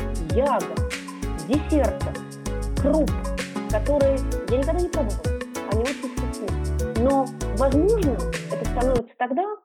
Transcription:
Already playing: F#3 A3 G#4
0.00 F#1 A3 B3 C#4 F#4 G#4 C#5
0.15 C#4, shaker
0.30 A3 C#5, kick, shaker
0.46 cross-stick, shaker
0.60 A3 C#4 F#4 G#4, closed hi-hat, cabasa, shaker
0.77 B4, kick, high woodblock, shaker
0.91 C#4, clap, shaker
1.08 high woodblock, shaker
1.22 G#1 A3 C#4 F#4 G#4, closed hi-hat, cabasa, shaker
1.39 shaker
1.53 C#2 C#3 G#3 C#4 F#4 G#4, kick, high woodblock, shaker
1.70 shaker
1.84 G#3 C#5, closed hi-hat, cabasa, shaker
2.00 C#2 G#3 C#4 F#4 G#4, kick, high woodblock, shaker
2.15 G#4, cross-stick, shaker
2.31 shaker
2.46 G#1 G#3 C#4 F#4 G#4 B4, closed hi-hat, cabasa, high woodblock, shaker
2.62 shaker
2.77 F#3 C#5, kick, shaker
2.94 shaker
3.07 G#3 C#4 F#4 G#4, kick, closed hi-hat, cabasa, shaker
3.24 C#5, high woodblock, shaker
3.39 C#4, cross-stick, clap, shaker
3.55 G#3 C#4 F#4 G#4, high woodblock, shaker
3.70 G#1 G#4, closed hi-hat, cabasa, shaker
3.86 cross-stick, shaker
4.00 A1 A3 B3 C#4 E4 A4 C#5, kick, high woodblock, shaker
4.17 shaker
4.31 E4 B4, closed hi-hat, cabasa, shaker
4.48 A1 B3 C#4 E4 A4, kick, high woodblock, shaker
4.62 C#5, cross-stick, shaker
4.79 shaker
4.93 A1 B3 C#4 E4 A4 C#5, cross-stick, closed hi-hat, cabasa, high woodblock, shaker
5.10 shaker
5.24 B3 B4, kick, shaker
5.41 cross-stick, shaker
5.55 B3 C#4 E4 A4 C#5, closed hi-hat, cabasa, shaker
5.72 A4, kick, high woodblock, shaker
5.86 A4, clap, shaker
6.02 high woodblock, shaker
6.17 B1 B3 C#4 E4 A4 C#5, closed hi-hat, cabasa, shaker
6.34 shaker
6.48 D2 D3 A3 D4 E4 F#4, kick, high woodblock, shaker
6.65 shaker
6.79 A3 B4, closed hi-hat, cabasa, shaker
6.95 D2 A3 D4 E4 F#4, kick, high woodblock, shaker
7.10 F#4, cross-stick, shaker
7.26 shaker
7.41 A1 A3 D4 E4 F#4 B4, closed hi-hat, cabasa, high woodblock, shaker
7.57 shaker
7.72 E3 A4, kick, shaker
7.89 shaker
8.02 A3 D4 E4 F#4, kick, closed hi-hat, cabasa, shaker
8.19 B4, high woodblock, shaker
8.34 D4, cross-stick, clap, shaker
8.50 C#5, high woodblock, shaker
8.64 E1 A3 D4 E4 F#4, closed hi-hat, cabasa, shaker
8.81 D5, cross-stick, shaker
8.95 F#1 F#3 A3 C#4 F#4 G#4, kick, high woodblock, shaker

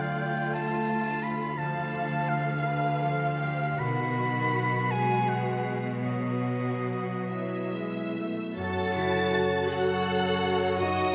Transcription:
Already playing: D2 D3 A3 D4 F4 B4 D5
0.01 F5
0.17 F4 G5
0.53 F4 A4 A5
0.87 F5
1.22 F4 B5
1.58 D3 F3 A4 F5 A5
1.93 D4
2.28 F4 F5
2.63 D3 A4 B4 F5
3.00 F3 A4 D5
3.38 F3 F4 G4
3.78 B2 D#3 F#4 B5
4.17 F#3
4.53 F#4
4.90 G#3 G#4 B4 G#5
5.27 F#5
5.65 F#4
6.03 B2 F#3 F#4 D#5
6.44 F#3
6.87 F#4
7.29 F#3 E4 B4 E5 E6
7.73 G#3
8.15 A3 F#4
8.57 F#2 F#3 F#4 A4 C#5 F#5 A5 A6
8.96 C#3 E4
9.33 F#4
9.70 F#4 A4 C#5 F#5 F#6
10.06 F#4
10.42 C#4
10.79 F#2 D#4 F#4 D#5 D#6

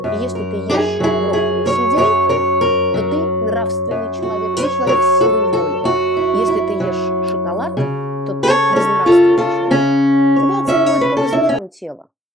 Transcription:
Already playing: F#3
0.04 F#2
0.35 A#4
0.69 E4 G#4
1.00 F#3 E4 G#4
1.33 E4 G#4
1.66 A#4 C#5
1.97 F#2 A#4 C#5
2.29 A#4 C#5
2.61 A#4
2.94 F#3
3.91 F#2
4.23 F#4
4.57 A#4 C#5
4.86 F#3 A#4 C#5
5.21 F#4 A4
5.53 F#4 A4
5.84 F#2 F#4
6.17 E4
6.48 E4
6.80 F#3
7.77 C#3
8.43 A4 C#5
8.73 C#4 A4 C#5
9.06 F4 A4
9.38 F4 A4
9.71 C#3 C#4
10.36 C#5
10.67 C#4 E5
10.86 C#5
11.01 B4
11.17 A4
11.33 E4
11.49 C#4

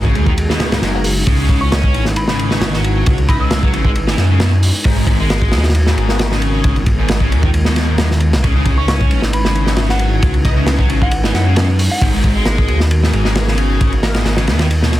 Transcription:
Already playing: G#1 G#3 B3 D#4 F#4 G#4
0.05 C#3, kick
0.15 D#2 G#2, ride
0.26 D#3, kick
0.38 ride
0.49 B2, snare
0.60 C#2, snare, ride
0.72 G#2, snare, ride
0.82 F#1 F#2, snare, ride
0.94 A#3 B3 F#4 A#4
1.04 open hi-hat
1.27 C#2 C#3 C#4 E4 B4, kick, ride
1.39 C#3
1.49 C#3, kick, ride
1.61 C#4 C#6
1.72 C#6, snare, ride
1.83 kick
1.94 G#1, ride
2.05 snare
2.16 B5, ride
2.28 C#3 B5, snare
2.39 ride
2.51 D#4 E4 B4 C#5, snare
2.61 snare, ride
2.73 F#3, snare
2.84 ride
3.06 C#2, kick, ride
3.18 ride
3.29 D#4 E4 B4 D#5 B5, kick, ride
3.40 C#3 E6
3.51 snare, ride
3.63 F#3, kick
3.73 G#1 C#3, ride
3.85 G#3, kick
3.95 ride
4.07 E3, snare
4.18 F#2, snare, ride
4.30 C#3
4.40 B2, snare, ride
4.63 open hi-hat
4.84 G#1 G#2 G#3 B3 F#4 A#4, kick, ride
4.97 G#2
5.07 G#2, kick, ride
5.20 G#3
5.30 snare, ride
5.42 kick
5.52 D#2, snare, ride
5.58 snare, ride
5.64 snare, ride
5.70 snare, ride
5.75 ride
5.86 G#2, snare
5.97 G#1, ride
6.09 A#3 B3 F#4 G#4, snare
6.19 snare, ride
6.31 C#3, snare
6.42 ride
6.64 G#1 F4, kick, ride
6.76 ride
6.86 kick, ride
6.98 G#2
7.08 snare, ride
7.20 C#3, kick
7.31 D#2 G#2, ride
7.43 D#3, kick
7.54 ride
7.65 B2, snare
7.76 snare, ride
7.88 G#2
7.98 F#2, snare, ride
8.11 snare
8.20 ride
8.33 B1, snare, ride
8.43 C#2 C#3 C#4 D#4 E4 B4, kick, ride
8.55 C#3
8.65 C#3, kick, ride
8.77 C#4 C#6
8.88 C#6, snare, ride
9.01 kick
9.11 G#1, ride
9.22 snare
9.33 B5, ride
9.45 C#3 B5, snare
9.55 ride
9.67 D#4 E4 B4 C#5, snare
9.77 snare, ride
9.89 F#3 F#5, snare
9.99 ride
10.22 C#2, kick, ride
10.34 ride
10.45 D#4 E4 B4 D#5, kick, ride
10.57 C#3
10.67 snare, ride
10.79 F#3, kick
10.90 G#1 C#3, ride
11.02 G#3 F#5, kick
11.11 ride
11.24 E3, snare
11.34 F#2 F#5, snare, ride
11.46 C#3
11.56 C#3, snare, ride
11.79 open hi-hat
11.91 F#5
12.01 G#1 G#2 B3 F#4 A#4, kick, ride
12.14 G#2
12.24 G#2, kick, ride
12.36 G#3
12.46 snare, ride
12.58 kick
12.68 D#2, ride
12.80 snare
12.91 ride
13.03 G#2, snare
13.13 G#1, ride
13.25 A#3 B3 F#4 G#4, snare
13.35 snare, ride
13.48 C#3, snare
13.58 ride
13.81 G#1, kick, ride
13.92 ride
14.03 A#3 B3 F#4 A#4, snare, ride
14.14 G#2, snare, ride
14.26 snare, ride
14.37 C#3, snare, ride
14.47 D#2 G#2, snare, ride
14.59 D#3, snare, ride
14.71 ride
14.82 B2, snare
14.92 C#2, snare, ride

